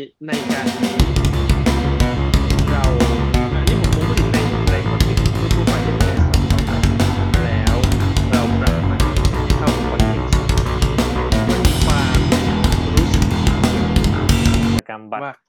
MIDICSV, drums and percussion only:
0, 0, Header, 1, 2, 480
1, 0, Start_track
1, 0, Tempo, 333704
1, 1438, Time_signature, 4, 2, 24, 8
1, 12954, Tempo, 330579
1, 21353, End_track
2, 0, Start_track
2, 0, Title_t, "Drums"
2, 465, Note_on_c, 9, 38, 66
2, 609, Note_off_c, 9, 38, 0
2, 711, Note_on_c, 9, 38, 75
2, 855, Note_off_c, 9, 38, 0
2, 951, Note_on_c, 9, 38, 72
2, 1095, Note_off_c, 9, 38, 0
2, 1191, Note_on_c, 9, 38, 90
2, 1335, Note_off_c, 9, 38, 0
2, 1433, Note_on_c, 9, 36, 107
2, 1440, Note_on_c, 9, 52, 53
2, 1577, Note_off_c, 9, 36, 0
2, 1584, Note_off_c, 9, 52, 0
2, 1673, Note_on_c, 9, 36, 78
2, 1793, Note_off_c, 9, 36, 0
2, 1793, Note_on_c, 9, 36, 80
2, 1917, Note_on_c, 9, 52, 54
2, 1937, Note_off_c, 9, 36, 0
2, 2061, Note_off_c, 9, 52, 0
2, 2151, Note_on_c, 9, 36, 82
2, 2295, Note_off_c, 9, 36, 0
2, 2392, Note_on_c, 9, 38, 108
2, 2392, Note_on_c, 9, 52, 56
2, 2536, Note_off_c, 9, 38, 0
2, 2536, Note_off_c, 9, 52, 0
2, 2879, Note_on_c, 9, 36, 78
2, 2881, Note_on_c, 9, 52, 53
2, 3023, Note_off_c, 9, 36, 0
2, 3024, Note_off_c, 9, 52, 0
2, 3361, Note_on_c, 9, 36, 105
2, 3361, Note_on_c, 9, 52, 55
2, 3505, Note_off_c, 9, 36, 0
2, 3505, Note_off_c, 9, 52, 0
2, 3602, Note_on_c, 9, 36, 83
2, 3722, Note_off_c, 9, 36, 0
2, 3722, Note_on_c, 9, 36, 83
2, 3845, Note_on_c, 9, 52, 50
2, 3866, Note_off_c, 9, 36, 0
2, 3989, Note_off_c, 9, 52, 0
2, 4085, Note_on_c, 9, 36, 82
2, 4229, Note_off_c, 9, 36, 0
2, 4321, Note_on_c, 9, 38, 110
2, 4321, Note_on_c, 9, 52, 52
2, 4465, Note_off_c, 9, 38, 0
2, 4465, Note_off_c, 9, 52, 0
2, 4805, Note_on_c, 9, 52, 46
2, 4807, Note_on_c, 9, 36, 77
2, 4949, Note_off_c, 9, 52, 0
2, 4951, Note_off_c, 9, 36, 0
2, 5279, Note_on_c, 9, 52, 51
2, 5285, Note_on_c, 9, 36, 108
2, 5423, Note_off_c, 9, 52, 0
2, 5429, Note_off_c, 9, 36, 0
2, 5527, Note_on_c, 9, 36, 77
2, 5648, Note_off_c, 9, 36, 0
2, 5648, Note_on_c, 9, 36, 80
2, 5765, Note_on_c, 9, 52, 55
2, 5792, Note_off_c, 9, 36, 0
2, 5909, Note_off_c, 9, 52, 0
2, 6005, Note_on_c, 9, 36, 80
2, 6149, Note_off_c, 9, 36, 0
2, 6241, Note_on_c, 9, 38, 106
2, 6241, Note_on_c, 9, 52, 58
2, 6385, Note_off_c, 9, 38, 0
2, 6385, Note_off_c, 9, 52, 0
2, 6724, Note_on_c, 9, 36, 75
2, 6729, Note_on_c, 9, 52, 52
2, 6868, Note_off_c, 9, 36, 0
2, 6873, Note_off_c, 9, 52, 0
2, 7196, Note_on_c, 9, 52, 55
2, 7200, Note_on_c, 9, 36, 108
2, 7340, Note_off_c, 9, 52, 0
2, 7343, Note_off_c, 9, 36, 0
2, 7441, Note_on_c, 9, 36, 80
2, 7561, Note_off_c, 9, 36, 0
2, 7561, Note_on_c, 9, 36, 80
2, 7695, Note_on_c, 9, 52, 55
2, 7705, Note_off_c, 9, 36, 0
2, 7838, Note_off_c, 9, 52, 0
2, 7923, Note_on_c, 9, 36, 80
2, 8067, Note_off_c, 9, 36, 0
2, 8160, Note_on_c, 9, 38, 109
2, 8160, Note_on_c, 9, 52, 55
2, 8304, Note_off_c, 9, 38, 0
2, 8304, Note_off_c, 9, 52, 0
2, 8637, Note_on_c, 9, 38, 55
2, 8639, Note_on_c, 9, 36, 77
2, 8781, Note_off_c, 9, 38, 0
2, 8783, Note_off_c, 9, 36, 0
2, 8876, Note_on_c, 9, 43, 85
2, 9020, Note_off_c, 9, 43, 0
2, 9110, Note_on_c, 9, 52, 50
2, 9117, Note_on_c, 9, 36, 112
2, 9254, Note_off_c, 9, 52, 0
2, 9261, Note_off_c, 9, 36, 0
2, 9356, Note_on_c, 9, 36, 79
2, 9472, Note_off_c, 9, 36, 0
2, 9472, Note_on_c, 9, 36, 76
2, 9590, Note_on_c, 9, 52, 55
2, 9616, Note_off_c, 9, 36, 0
2, 9734, Note_off_c, 9, 52, 0
2, 9832, Note_on_c, 9, 36, 84
2, 9976, Note_off_c, 9, 36, 0
2, 10064, Note_on_c, 9, 38, 110
2, 10064, Note_on_c, 9, 52, 57
2, 10208, Note_off_c, 9, 38, 0
2, 10208, Note_off_c, 9, 52, 0
2, 10554, Note_on_c, 9, 52, 51
2, 10555, Note_on_c, 9, 36, 77
2, 10698, Note_off_c, 9, 36, 0
2, 10698, Note_off_c, 9, 52, 0
2, 11030, Note_on_c, 9, 52, 57
2, 11033, Note_on_c, 9, 36, 104
2, 11174, Note_off_c, 9, 52, 0
2, 11177, Note_off_c, 9, 36, 0
2, 11271, Note_on_c, 9, 36, 83
2, 11390, Note_off_c, 9, 36, 0
2, 11390, Note_on_c, 9, 36, 83
2, 11510, Note_on_c, 9, 52, 57
2, 11534, Note_off_c, 9, 36, 0
2, 11654, Note_off_c, 9, 52, 0
2, 11747, Note_on_c, 9, 36, 84
2, 11891, Note_off_c, 9, 36, 0
2, 11988, Note_on_c, 9, 38, 102
2, 11988, Note_on_c, 9, 52, 52
2, 12131, Note_off_c, 9, 38, 0
2, 12131, Note_off_c, 9, 52, 0
2, 12468, Note_on_c, 9, 36, 76
2, 12474, Note_on_c, 9, 52, 48
2, 12612, Note_off_c, 9, 36, 0
2, 12618, Note_off_c, 9, 52, 0
2, 12938, Note_on_c, 9, 52, 49
2, 12943, Note_on_c, 9, 36, 107
2, 13083, Note_off_c, 9, 52, 0
2, 13089, Note_off_c, 9, 36, 0
2, 13186, Note_on_c, 9, 36, 74
2, 13308, Note_off_c, 9, 36, 0
2, 13308, Note_on_c, 9, 36, 82
2, 13441, Note_on_c, 9, 52, 50
2, 13453, Note_off_c, 9, 36, 0
2, 13586, Note_off_c, 9, 52, 0
2, 13673, Note_on_c, 9, 36, 89
2, 13818, Note_off_c, 9, 36, 0
2, 13921, Note_on_c, 9, 38, 107
2, 13921, Note_on_c, 9, 52, 49
2, 14066, Note_off_c, 9, 38, 0
2, 14066, Note_off_c, 9, 52, 0
2, 14393, Note_on_c, 9, 36, 79
2, 14399, Note_on_c, 9, 52, 46
2, 14538, Note_off_c, 9, 36, 0
2, 14544, Note_off_c, 9, 52, 0
2, 14871, Note_on_c, 9, 52, 53
2, 14872, Note_on_c, 9, 36, 105
2, 15017, Note_off_c, 9, 36, 0
2, 15017, Note_off_c, 9, 52, 0
2, 15113, Note_on_c, 9, 36, 80
2, 15234, Note_off_c, 9, 36, 0
2, 15234, Note_on_c, 9, 36, 78
2, 15360, Note_on_c, 9, 52, 54
2, 15379, Note_off_c, 9, 36, 0
2, 15505, Note_off_c, 9, 52, 0
2, 15592, Note_on_c, 9, 36, 84
2, 15737, Note_off_c, 9, 36, 0
2, 15827, Note_on_c, 9, 38, 110
2, 15827, Note_on_c, 9, 52, 58
2, 15972, Note_off_c, 9, 38, 0
2, 15972, Note_off_c, 9, 52, 0
2, 16315, Note_on_c, 9, 36, 72
2, 16323, Note_on_c, 9, 38, 54
2, 16460, Note_off_c, 9, 36, 0
2, 16469, Note_off_c, 9, 38, 0
2, 16561, Note_on_c, 9, 38, 84
2, 16706, Note_off_c, 9, 38, 0
2, 16789, Note_on_c, 9, 49, 118
2, 16789, Note_on_c, 9, 52, 59
2, 16791, Note_on_c, 9, 36, 118
2, 16934, Note_off_c, 9, 49, 0
2, 16934, Note_off_c, 9, 52, 0
2, 16936, Note_off_c, 9, 36, 0
2, 17034, Note_on_c, 9, 36, 85
2, 17155, Note_off_c, 9, 36, 0
2, 17155, Note_on_c, 9, 36, 87
2, 17278, Note_on_c, 9, 52, 60
2, 17300, Note_off_c, 9, 36, 0
2, 17423, Note_off_c, 9, 52, 0
2, 17514, Note_on_c, 9, 36, 87
2, 17659, Note_off_c, 9, 36, 0
2, 17765, Note_on_c, 9, 38, 119
2, 17765, Note_on_c, 9, 52, 63
2, 17911, Note_off_c, 9, 38, 0
2, 17911, Note_off_c, 9, 52, 0
2, 18234, Note_on_c, 9, 36, 82
2, 18238, Note_on_c, 9, 52, 62
2, 18353, Note_off_c, 9, 36, 0
2, 18353, Note_on_c, 9, 36, 90
2, 18383, Note_off_c, 9, 52, 0
2, 18498, Note_off_c, 9, 36, 0
2, 18714, Note_on_c, 9, 52, 68
2, 18715, Note_on_c, 9, 36, 112
2, 18859, Note_off_c, 9, 52, 0
2, 18860, Note_off_c, 9, 36, 0
2, 18954, Note_on_c, 9, 36, 86
2, 19075, Note_off_c, 9, 36, 0
2, 19075, Note_on_c, 9, 36, 90
2, 19195, Note_on_c, 9, 52, 73
2, 19220, Note_off_c, 9, 36, 0
2, 19340, Note_off_c, 9, 52, 0
2, 19434, Note_on_c, 9, 36, 90
2, 19580, Note_off_c, 9, 36, 0
2, 19677, Note_on_c, 9, 38, 116
2, 19677, Note_on_c, 9, 52, 65
2, 19822, Note_off_c, 9, 38, 0
2, 19822, Note_off_c, 9, 52, 0
2, 20145, Note_on_c, 9, 52, 57
2, 20151, Note_on_c, 9, 36, 82
2, 20269, Note_off_c, 9, 36, 0
2, 20269, Note_on_c, 9, 36, 88
2, 20290, Note_off_c, 9, 52, 0
2, 20414, Note_off_c, 9, 36, 0
2, 20623, Note_on_c, 9, 52, 61
2, 20623, Note_on_c, 9, 57, 108
2, 20630, Note_on_c, 9, 36, 120
2, 20768, Note_off_c, 9, 52, 0
2, 20768, Note_off_c, 9, 57, 0
2, 20775, Note_off_c, 9, 36, 0
2, 20868, Note_on_c, 9, 36, 85
2, 20990, Note_off_c, 9, 36, 0
2, 20990, Note_on_c, 9, 36, 90
2, 21113, Note_on_c, 9, 52, 66
2, 21135, Note_off_c, 9, 36, 0
2, 21258, Note_off_c, 9, 52, 0
2, 21353, End_track
0, 0, End_of_file